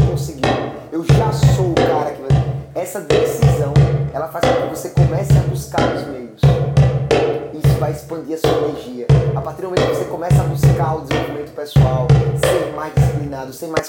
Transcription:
0.09 cajon slap
0.43 cajon slap
0.77 cajon slap
1.09 cajon bass
1.43 cajon bass
1.77 cajon slap
2.09 cajon slap
2.30 cajon bass
2.43 cajon slap
2.75 cajon slap
3.10 cajon slap
3.42 cajon bass
3.76 cajon bass
4.08 cajon slap
4.43 cajon slap
4.76 cajon slap
4.97 cajon bass
5.10 cajon slap
5.30 cajon bass
5.43 cajon slap
5.78 cajon slap
6.11 cajon slap
6.43 cajon bass
6.77 cajon bass
7.11 cajon slap
7.43 cajon slap
7.64 cajon bass
7.77 cajon slap
8.09 cajon slap
8.44 cajon slap
8.77 cajon slap
9.09 cajon bass
9.42 cajon slap
9.77 cajon slap
10.09 cajon slap
10.30 cajon bass
10.44 cajon slap
10.63 cajon bass
10.76 cajon slap
11.11 cajon slap
11.43 cajon slap
11.76 cajon bass
12.09 cajon bass
12.43 cajon slap
12.75 cajon slap
12.97 cajon bass
13.10 cajon slap
13.42 cajon slap
13.77 cajon slap

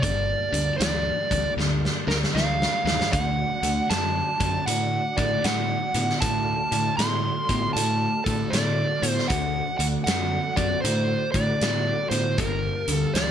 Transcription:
0.00 G1 G2 D3 A#3 G4 D5 F5 A5, kick, closed hi-hat
0.53 D2 G2 D3, closed hi-hat
0.78 D2 G2 E3 D5, snare, closed hi-hat
1.31 D2 G2 E3, kick, closed hi-hat
1.57 D2 G2 D3, snare
1.85 snare
2.07 D2 G2 D3 A#4, snare
2.24 snare
2.34 D2 G2 E3 F5, snare
2.62 snare
2.85 D#2 G2 E3, snare
3.01 snare
3.12 D2 D3 A3 D4 F#4 D5 F#5, kick, closed hi-hat
3.62 D2 D3 A3, closed hi-hat
3.90 F#2 D3 B3 A5, snare, closed hi-hat
4.40 F#2 D3 B3, kick, closed hi-hat
4.66 A2 D3 A3 F#5, closed hi-hat
5.17 A2 D3 A3 D5, kick, closed hi-hat
5.44 A2 D3 B3 F#5, snare, closed hi-hat
5.94 A2 D3 B3, closed hi-hat
6.10 snare
6.21 A2 D3 A3 F#4 A4 D5 F5 A5, kick, closed hi-hat
6.72 A2 D3 A3, closed hi-hat
6.97 A2 D3 B3 C6, snare, closed hi-hat
7.49 A2 D3 B3, kick, closed hi-hat
7.73 A2 D3 A3 A5, closed hi-hat
8.24 A2 D3 A3 A4, kick, closed hi-hat
8.50 A2 D3 B3 D5, snare, closed hi-hat
9.02 A2 D3 B3, closed hi-hat
9.09 C5
9.18 snare
9.28 D2 D3 A3 F#4 A4 D5 F#5, kick, closed hi-hat
9.78 D2 D3 A3 F#5, closed hi-hat
10.04 F#2 D3 B3 F#5, closed hi-hat
10.08 snare
10.56 F#2 D3 B3 D5, kick, closed hi-hat
10.82 A2 D3 A3 C5, closed hi-hat
11.32 A2 D3 A3 D5, kick, closed hi-hat
11.61 A2 D3 B3, snare, closed hi-hat
12.10 A2 D3 B3 C5, closed hi-hat
12.38 G1 G2 D3 A#3 G4 A#4 F5 A5, kick, closed hi-hat
12.88 D2 G2 D3, closed hi-hat
12.93 A4
13.14 D2 G2 E3 D5, snare, closed hi-hat

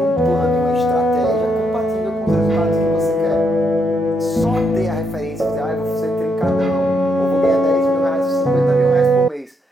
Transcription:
Already playing: A1 C#4 A4 C#5 E5
0.17 E2 B3
1.23 A3 A4 C#5 E5
2.27 G#1 E3
3.31 D5 E5
4.36 A1
5.40 A3 C#5 E5
6.43 F#2 C#4
7.43 A4 C#5 E5
8.45 C#3 B3

